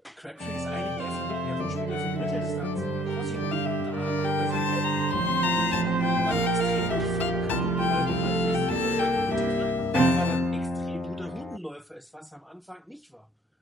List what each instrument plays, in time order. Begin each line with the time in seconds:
0.39 grand piano F2, cello C3, viola D5, violin A5
0.55 grand piano C4
0.70 grand piano A4, violin G5
0.85 grand piano C3
0.99 grand piano F2, cello C3, viola C5, violin F5
1.14 grand piano C4
1.29 grand piano A4, violin E5
1.44 grand piano C3
1.59 grand piano F#2, cello D3, viola A4, violin D5
1.74 grand piano D4, violin E5
1.89 grand piano A4, violin F#5
2.03 grand piano F#3
2.18 grand piano F#2, viola A4, violin E5
2.33 grand piano D4
2.48 grand piano A4
2.63 grand piano F#3, violin D5
2.77 grand piano G2, cello D3, viola G4, violin C5
2.92 grand piano D4
3.07 grand piano G4, violin A#4
3.22 grand piano D3
3.36 grand piano G2, cello D3, violin D5
3.51 grand piano D4, violin F5
3.65 grand piano G4, violin E5
3.80 grand piano D3
3.94 grand piano G2, cello D3, viola A#4, violin D5
4.10 grand piano D4
4.24 grand piano G4, violin G5
4.39 grand piano D3
4.53 grand piano G2, viola C5, violin A5
4.68 grand piano D4
4.84 grand piano G4, violin A#5
4.98 grand piano D3
5.13 grand piano A1, cello F3, violin C6
5.28 grand piano C4
5.43 grand piano F4, violin A#5
5.57 grand piano A2
5.72 grand piano A1, cello F3, violin A5
5.87 grand piano C4
6.01 grand piano F4, violin G5
6.16 grand piano A2
6.31 grand piano A#1, cello F3, viola A#4, violin F5
6.46 grand piano A#3, violin G5
6.60 grand piano F4, violin F5
6.76 grand piano F2
6.90 grand piano A#1, viola G4, violin E5
7.05 grand piano A#3
7.20 grand piano F4, violin F5
7.35 grand piano F2
7.49 grand piano C2, cello F3, viola F4, violin A5
7.64 grand piano A3
7.79 grand piano F4, violin G5
7.95 grand piano C3
8.09 grand piano C2, cello F3, viola A4, violin F5
8.25 grand piano A3
8.39 grand piano F4
8.54 grand piano C3, violin G5
8.69 grand piano C2, cello A#3, violin A5
8.85 grand piano A#3
8.99 grand piano G4, violin G5
9.16 grand piano G2
9.31 grand piano C2, cello A#3, viola G4, violin E5
9.47 grand piano A#3
9.63 grand piano G4
9.79 grand piano G2
9.94 grand piano F2 F3 C4 F4 C5 F5, cello C3, viola C4, violin A5